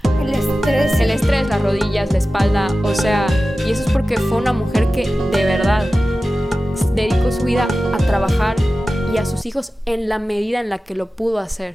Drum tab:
HH |xxxxxxxx|xxxxxxxx|xxxxxxxx|xxxxxxxx|
SD |--r---r-|--r---r-|--r---r-|--r---r-|
BD |o--oo--o|o--o-o--|o--oo--o|o--ooo--|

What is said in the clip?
El estrés. El estrés, las rodillas, la espalda, o sea, y eso es porque fue una mujer que de verdad dedicó su vida a trabajar y a sus hijos en la medida en la que lo pudo hacer.